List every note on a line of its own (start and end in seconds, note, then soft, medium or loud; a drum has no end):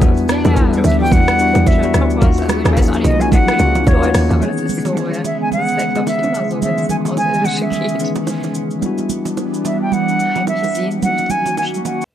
0.00 0.44 E2 loud
0.00 2.20 E3 medium
0.00 0.35 G3 medium
0.00 2.20 G3 medium
0.00 2.18 B3 medium
0.00 0.35 B3 medium
0.00 2.20 D4 medium
0.00 0.36 D4 medium
0.00 0.36 E4 medium
0.00 0.37 F#4 loud
0.00 kick loud
0.00 low conga medium
0.00 shaker medium
0.17 shaker soft
0.29 cross-stick loud
0.29 low conga medium
0.29 shaker loud
0.44 0.83 E2 loud
0.44 0.87 G3 medium
0.44 0.87 B3 medium
0.44 0.88 D4 medium
0.44 0.88 E4 medium
0.44 0.88 A4 loud
0.44 low bongo medium
0.44 shaker medium
0.56 kick medium
0.56 high bongo medium
0.56 shaker medium
0.73 shaker medium
0.84 1.11 D2 loud
0.84 1.00 E5 loud
0.84 high bongo medium
0.84 low bongo medium
0.84 shaker medium
0.99 1.32 G3 medium
0.99 1.32 B3 medium
0.99 1.33 D4 medium
0.99 1.33 E4 medium
0.99 1.33 F#4 medium
0.99 1.14 G5 loud
1.11 1.54 E2 loud
1.11 1.69 F#5 loud
1.11 kick loud
1.11 low conga medium
1.11 shaker medium
1.28 cross-stick loud
1.28 shaker medium
1.38 1.73 G3 medium
1.38 1.73 B3 medium
1.38 1.73 D4 medium
1.38 1.74 E4 medium
1.38 1.74 F#4 medium
1.38 shaker medium
1.55 1.93 E2 loud
1.55 low bongo medium
1.55 shaker medium
1.66 2.11 E5 medium
1.66 kick loud
1.66 high bongo medium
1.66 shaker medium
1.82 2.14 G3 medium
1.82 2.15 B3 medium
1.82 2.15 D4 medium
1.82 2.16 E4 medium
1.82 2.16 F#4 medium
1.82 high bongo medium
1.82 shaker medium
1.94 2.21 D2 medium
1.94 cross-stick medium
1.94 shaker loud
2.10 shaker soft
2.21 2.64 D#2 loud
2.21 4.40 D#3 medium
2.21 2.56 A#3 medium
2.21 4.40 A#3 medium
2.21 4.40 C#4 medium
2.21 2.56 C#4 medium
2.21 4.40 D#4 medium
2.21 2.56 D#4 medium
2.21 2.55 F4 medium
2.21 2.57 F#4 loud
2.21 kick loud
2.21 low conga medium
2.21 shaker medium
2.37 low bongo soft
2.37 shaker soft
2.49 cross-stick medium
2.49 low conga medium
2.49 shaker loud
2.64 3.03 D#2 medium
2.64 3.07 F3 medium
2.64 3.07 A#3 medium
2.64 3.08 C#4 medium
2.64 3.08 D#4 medium
2.64 3.09 G#4 loud
2.64 cross-stick loud
2.64 low bongo medium
2.64 shaker medium
2.77 kick loud
2.77 high bongo medium
2.77 shaker medium
2.93 shaker medium
3.04 3.46 B1 medium
3.04 3.22 D#5 medium
3.04 high bongo soft
3.04 low bongo medium
3.04 shaker medium
3.19 3.52 A#3 medium
3.19 3.53 C#4 medium
3.19 3.53 D#4 medium
3.19 3.52 F4 medium
3.19 3.54 F#4 medium
3.19 3.32 G#5 loud
3.19 shaker medium
3.32 3.89 F#5 loud
3.32 kick loud
3.32 low conga medium
3.32 shaker medium
3.48 cross-stick loud
3.48 shaker medium
3.58 3.86 C#2 loud
3.58 3.93 A#3 medium
3.58 3.94 C#4 medium
3.58 3.94 D#4 medium
3.58 3.93 F4 medium
3.58 3.94 F#4 medium
3.58 shaker medium
3.75 low bongo medium
3.75 shaker soft
3.87 4.14 D#2 loud
3.87 4.31 C#5 medium
3.87 kick loud
3.87 high bongo medium
3.87 shaker medium
4.02 4.35 A#3 medium
4.02 4.35 C#4 medium
4.02 4.36 D#4 medium
4.02 4.35 F4 medium
4.02 4.36 F#4 medium
4.02 high bongo medium
4.02 shaker medium
4.14 4.30 D#2 medium
4.14 cross-stick medium
4.14 open hi-hat medium
4.14 shaker loud
4.30 4.42 D#2 medium
4.30 shaker soft
4.39 8.78 C#3 medium
4.39 6.57 E3 medium
4.39 8.78 G#3 medium
4.39 6.58 B3 medium
4.39 6.60 B3 medium
4.39 6.59 C#4 medium
4.39 8.78 G#4 medium
4.39 low conga medium
4.39 shaker medium
4.44 6.58 D#3 medium
4.44 6.60 G#4 medium
4.58 low bongo soft
4.58 shaker soft
4.69 low conga medium
4.69 shaker medium
4.85 low bongo medium
4.85 shaker medium
4.97 high bongo medium
4.97 shaker medium
5.14 shaker medium
5.24 5.40 E5 medium
5.24 low bongo medium
5.24 shaker medium
5.41 5.52 G#5 loud
5.52 6.04 F#5 loud
5.52 low conga medium
5.52 shaker medium
5.68 shaker medium
5.79 shaker medium
5.95 low bongo medium
5.95 shaker soft
6.07 6.48 E5 medium
6.07 high bongo medium
6.07 shaker medium
6.23 high bongo medium
6.23 shaker soft
6.34 shaker medium
6.51 shaker soft
6.59 6.63 D#3 soft
6.59 7.97 B3 medium
6.59 8.80 C#4 medium
6.59 7.97 C#4 medium
6.59 6.88 E5 medium
6.59 low conga medium
6.59 shaker medium
6.64 7.97 D#3 medium
6.64 7.99 E3 medium
6.64 7.99 G#4 medium
6.78 low bongo soft
6.78 shaker soft
6.89 6.96 G#5 medium
6.89 low conga medium
6.89 shaker medium
7.05 low bongo medium
7.05 shaker medium
7.17 7.47 G#5 loud
7.17 high bongo medium
7.17 shaker medium
7.34 shaker medium
7.45 7.61 F#5 medium
7.45 low bongo medium
7.45 shaker medium
7.61 8.12 E5 medium
7.72 low conga medium
7.72 shaker medium
7.88 shaker medium
7.99 8.07 D#3 soft
7.99 8.80 B3 soft
7.99 8.83 C#4 soft
7.99 8.83 D#4 soft
7.99 8.83 B4 medium
7.99 shaker medium
8.05 8.85 E3 soft
8.15 low bongo medium
8.15 shaker soft
8.27 high bongo medium
8.27 shaker medium
8.43 high bongo medium
8.43 shaker soft
8.54 shaker medium
8.71 shaker soft
8.79 11.00 E3 medium
8.79 10.97 G3 medium
8.79 11.00 G3 medium
8.79 10.98 B3 medium
8.79 11.00 B3 medium
8.79 11.00 D4 medium
8.79 10.99 D4 medium
8.79 low conga medium
8.79 shaker medium
8.84 11.00 E4 medium
8.84 11.00 F#4 medium
8.98 low bongo soft
8.98 shaker soft
9.09 low conga medium
9.09 shaker medium
9.25 low bongo medium
9.25 shaker medium
9.37 high bongo medium
9.37 shaker medium
9.54 shaker medium
9.65 9.80 E5 medium
9.65 low bongo medium
9.65 shaker medium
9.82 9.95 G5 medium
9.92 10.48 F#5 loud
9.92 low conga medium
9.92 shaker medium
10.09 shaker medium
10.19 shaker medium
10.36 low bongo medium
10.36 shaker soft
10.47 10.88 E5 medium
10.47 high bongo medium
10.47 shaker medium
10.64 high bongo medium
10.64 shaker soft
10.75 shaker medium
10.91 shaker soft
11.00 12.04 D#3 medium
11.00 12.04 F#3 medium
11.00 12.04 A#3 medium
11.00 12.04 C#4 medium
11.00 12.04 F#4 medium
11.00 11.32 F#5 loud
11.00 low conga medium
11.00 shaker medium
11.05 12.04 D#4 medium
11.05 12.04 F#4 medium
11.18 low bongo soft
11.18 shaker soft
11.30 11.58 G#5 loud
11.30 low conga medium
11.30 shaker medium
11.46 low bongo medium
11.46 shaker medium
11.57 11.64 G#5 loud
11.57 high bongo medium
11.57 shaker medium
11.74 shaker soft
11.85 12.04 F#5 medium
11.85 low bongo medium
11.85 shaker medium